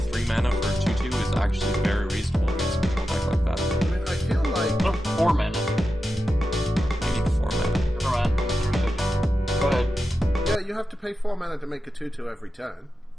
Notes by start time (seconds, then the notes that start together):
Already playing: A3 D4 F#4 B4
0.13 G1, open hi-hat
0.27 G1, closed hi-hat
0.38 G2 G3 D4 F#4 B4, kick, closed hi-hat
0.51 G3 D4 F#4 B4, cross-stick
0.62 G1 G3 D4 F#4 D5, open hi-hat
0.76 G1, closed hi-hat
0.86 G2 G3 D4 F#4 B4, kick, snare, closed hi-hat
1.00 cross-stick
1.12 G1 G3 D4 F#4 B4, open hi-hat
1.25 G1, closed hi-hat
1.36 G2, kick, closed hi-hat
1.61 G1 G3 D4 F#4 B4, open hi-hat
1.74 G1, cross-stick, closed hi-hat
1.85 G2, kick, snare, closed hi-hat
2.10 E1, open hi-hat
2.24 E1, closed hi-hat
2.34 E2 G3 D4 E4 B4, kick, closed hi-hat
2.48 G3 D4 E4 B4, cross-stick
2.59 E1 G3 D4 E4 C#5, open hi-hat
2.73 E1, closed hi-hat
2.83 E2 G3 D4 E4 B4, kick, snare, closed hi-hat
2.97 cross-stick
3.08 E1 G3 D4 E4 B4, open hi-hat
3.22 E1, closed hi-hat
3.33 E2, kick, closed hi-hat
3.57 E1 G3 D4 E4 B4, open hi-hat
3.71 E1, cross-stick, closed hi-hat
3.81 E2, kick, snare, closed hi-hat
4.06 E1, open hi-hat
4.20 E1, closed hi-hat
4.31 A1 A3 D4 G4 B4, kick, closed hi-hat
4.45 A3 D4 G4 B4, cross-stick
4.56 A2 A3 D4 G4 C#5, open hi-hat
4.69 A2, closed hi-hat
4.80 A1 A3 D4 G4 B4, kick, snare, closed hi-hat
4.94 cross-stick
5.04 A2 A3 D4 G4 B4, open hi-hat
5.18 A2, closed hi-hat
5.29 A1, kick, closed hi-hat
5.53 A2 A3 D4 G4 B4, open hi-hat
5.68 A2, cross-stick, closed hi-hat
5.78 A1, kick, snare, closed hi-hat
6.03 A2, open hi-hat
6.17 A2, closed hi-hat
6.27 D2 A3 D4 F#4 B4, kick, closed hi-hat
6.41 A3 D4 F#4 B4, cross-stick
6.52 A1 A3 D4 F#4 D5, open hi-hat
6.66 A1, closed hi-hat
6.77 D2 A3 D4 F#4 B4, kick, snare, closed hi-hat
6.91 cross-stick
7.01 A1 A3 D4 F#4 B4, open hi-hat
7.15 A1, closed hi-hat
7.26 D2, kick, closed hi-hat
7.51 A1 A3 D4 F#4 B4, open hi-hat
7.65 A1, cross-stick, closed hi-hat
7.75 D2, kick, snare, closed hi-hat
8.00 G1, open hi-hat
8.14 G1, closed hi-hat
8.25 G2 G3 D4 F#4 B4, kick, closed hi-hat
8.38 G3 D4 F#4 B4, cross-stick
8.48 G1 G3 D4 F#4 D5, open hi-hat
8.63 G1, closed hi-hat
8.73 G2 G3 D4 F#4 B4, kick, snare, closed hi-hat
8.87 cross-stick
8.98 G1 G3 D4 F#4 B4, open hi-hat
9.12 G1, closed hi-hat
9.23 G2, kick, closed hi-hat
9.47 G1 G3 D4 F#4 B4, open hi-hat
9.61 G1, cross-stick, closed hi-hat
9.72 G2, kick, snare, closed hi-hat
9.97 E1, open hi-hat
10.11 E1, closed hi-hat
10.22 E2 G3 D4 E4 B4, kick, closed hi-hat
10.35 G3 D4 E4 B4, cross-stick
10.46 E1 G3 D4 E4 C#5, open hi-hat